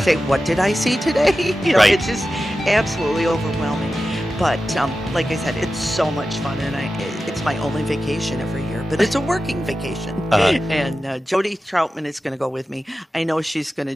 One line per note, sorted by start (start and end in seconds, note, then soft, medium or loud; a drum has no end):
0.00 0.66 D3 loud
0.00 0.67 A3 loud
0.00 0.12 D4 loud
0.00 0.65 D4 loud
0.00 0.49 D5 medium
0.10 0.25 D2 medium
0.10 0.29 D3 medium
0.10 0.29 A3 loud
0.10 0.31 D4 loud
0.10 snare loud
0.10 crash loud
0.29 0.44 D2 medium
0.29 0.47 D3 loud
0.29 0.48 A3 medium
0.29 0.86 A3 medium
0.29 0.85 D4 medium
0.29 0.49 D4 loud
0.29 kick medium
0.29 crash medium
0.33 0.85 D3 medium
0.48 0.63 D2 loud
0.48 0.66 D3 medium
0.48 0.67 A3 medium
0.48 0.67 D4 loud
0.48 kick loud
0.48 crash loud
0.67 0.82 A2 medium
0.67 0.86 D3 medium
0.67 0.85 D3 medium
0.67 0.86 A3 medium
0.67 0.85 D4 medium
0.67 0.87 D4 loud
0.67 crash medium
0.86 1.01 G2 loud
0.86 1.23 D3 medium
0.86 1.05 D3 loud
0.86 1.24 A3 medium
0.86 1.05 A3 loud
0.86 1.25 D4 loud
0.86 1.06 D4 loud
0.86 snare loud
0.86 crash medium
1.06 1.20 D2 medium
1.06 1.24 D3 medium
1.06 1.24 A3 medium
1.06 1.24 D4 medium
1.06 crash medium
1.24 1.39 G1 medium
1.24 2.19 G2 loud
1.24 1.43 G2 loud
1.24 2.19 D3 medium
1.24 1.43 D3 loud
1.24 2.19 G3 loud
1.24 1.43 G3 loud
1.24 1.65 D5 loud
1.24 kick loud
1.24 crash medium
1.44 1.58 G1 medium
1.44 1.61 G2 medium
1.44 1.62 D3 medium
1.44 1.63 G3 medium
1.44 crash medium
1.62 1.77 G1 loud
1.62 1.80 G2 loud
1.62 1.81 D3 loud
1.62 1.81 G3 loud
1.62 2.02 F#5 loud
1.62 snare loud
1.62 crash loud
1.81 1.96 G1 loud
1.81 1.99 G2 loud
1.81 2.00 D3 loud
1.81 2.39 D3 medium
1.81 2.37 G3 loud
1.81 2.00 G3 loud
1.81 kick medium
1.81 crash medium
1.85 2.37 G2 medium
2.01 2.15 G1 loud
2.01 2.18 G2 loud
2.01 2.19 D3 medium
2.01 2.20 G3 loud
2.01 2.22 G5 loud
2.01 kick loud
2.01 crash medium
2.19 2.35 E2 medium
2.19 2.38 G2 medium
2.19 2.38 D3 medium
2.19 2.38 G3 loud
2.19 2.39 G3 loud
2.19 2.59 A5 loud
2.19 crash medium
2.39 2.54 D2 loud
2.39 2.57 G2 loud
2.39 2.76 G2 medium
2.39 2.58 D3 loud
2.39 2.76 D3 loud
2.39 2.59 G3 loud
2.39 2.77 G3 loud
2.39 snare loud
2.39 crash medium
2.58 2.72 G1 loud
2.58 2.76 G2 loud
2.58 2.77 D3 medium
2.58 2.77 G3 medium
2.58 2.97 G5 loud
2.58 crash medium
2.77 3.06 A1 medium
2.77 3.71 A2 medium
2.77 2.96 A2 loud
2.77 2.96 E3 loud
2.77 3.72 E3 loud
2.77 2.96 A3 loud
2.77 3.72 A3 loud
2.77 kick loud
2.77 crash medium
2.97 3.14 A2 medium
2.97 3.16 E3 medium
2.97 3.16 A3 loud
2.97 3.16 A5 loud
2.97 crash medium
3.16 3.30 A1 loud
3.16 3.34 A2 medium
3.16 3.35 E3 loud
3.16 3.35 A3 loud
3.16 3.89 A5 loud
3.16 snare loud
3.16 crash medium
3.34 3.49 A1 medium
3.34 3.53 A2 medium
3.34 3.54 E3 medium
3.34 3.92 E3 medium
3.34 3.91 A3 medium
3.34 3.54 A3 loud
3.34 kick medium
3.34 crash medium
3.39 3.91 A2 medium
3.53 3.68 A1 medium
3.53 3.71 A2 medium
3.53 3.72 E3 medium
3.53 3.73 A3 loud
3.53 kick loud
3.53 crash loud
3.73 3.87 E2 medium
3.73 3.90 A2 medium
3.73 3.91 E3 medium
3.73 3.91 A3 loud
3.73 3.91 A3 medium
3.73 crash medium
3.91 4.06 D2 loud
3.91 4.10 A2 loud
3.91 4.29 A2 medium
3.91 4.11 E3 loud
3.91 4.29 E3 medium
3.91 4.11 A3 loud
3.91 4.30 A3 medium
3.91 snare loud
3.91 crash loud
4.11 4.25 A1 medium
4.11 4.29 A2 medium
4.11 4.29 E3 medium
4.11 4.29 A3 loud
4.11 snare medium
4.30 4.48 A1 medium
4.30 4.50 A2 medium
4.30 4.50 E3 medium
4.30 4.50 A3 loud
4.30 kick loud
4.30 open hi-hat soft
4.49 4.66 A1 medium
4.49 4.69 A2 medium
4.49 4.69 E3 medium
4.49 4.70 A3 medium
4.67 4.85 G1 medium
4.67 4.87 A2 medium
4.67 4.88 E3 medium
4.67 4.88 A3 medium
4.67 snare loud
4.67 open hi-hat medium
4.87 5.05 A1 medium
4.87 5.06 A2 medium
4.87 5.06 E3 medium
4.87 5.07 A3 medium
4.87 kick medium
5.06 5.24 C2 medium
5.06 5.24 A2 medium
5.06 5.25 E3 medium
5.06 5.25 A3 loud
5.06 kick loud
5.06 open hi-hat medium
5.25 5.43 E2 medium
5.25 5.43 A2 medium
5.25 5.43 E3 medium
5.25 5.44 A3 loud
5.43 5.62 A1 medium
5.43 5.63 A2 medium
5.43 5.63 E3 medium
5.43 5.64 A3 loud
5.43 snare loud
5.43 open hi-hat medium
5.63 5.82 A1 medium
5.63 5.81 A2 medium
5.63 5.81 E3 medium
5.63 5.81 A3 medium
5.63 kick medium
5.82 6.01 A1 medium
5.82 6.01 A2 medium
5.82 6.01 E3 loud
5.82 6.01 A3 loud
5.82 kick loud
5.82 snare medium
6.02 6.20 A1 medium
6.02 6.20 A2 medium
6.02 6.20 E3 medium
6.02 6.20 A3 medium
6.02 snare medium
6.21 6.39 A1 medium
6.21 6.39 A2 medium
6.21 6.40 E3 medium
6.21 6.40 A3 medium
6.40 6.58 A1 medium
6.40 6.58 A2 medium
6.40 6.59 E3 medium
6.40 6.60 A3 medium
6.40 snare medium
6.60 6.78 A1 medium
6.60 6.78 A2 medium
6.60 6.78 E3 loud
6.60 6.79 A3 loud
6.60 kick loud
6.60 snare medium
6.79 6.97 A1 medium
6.79 6.97 A2 medium
6.79 6.97 E3 medium
6.79 6.98 A3 loud
6.98 7.34 G2 medium
6.98 7.16 A2 medium
6.98 7.16 E3 loud
6.98 7.17 A3 medium
6.98 snare loud
7.17 7.33 A2 medium
7.17 7.35 E3 medium
7.17 7.35 A3 medium
7.17 snare medium
7.34 10.84 A1 medium
7.34 10.86 A2 medium
7.34 10.88 E3 medium
7.34 kick medium
7.34 snare medium
7.34 open hi-hat medium
7.38 10.90 A3 loud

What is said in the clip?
say what did i see today you know Right. it's just absolutely overwhelming but um, like i said it's so much fun and i it's my only vacation every year but it's a working vacation Uh-huh. and uh, jody troutman is going to go with me i know she's going to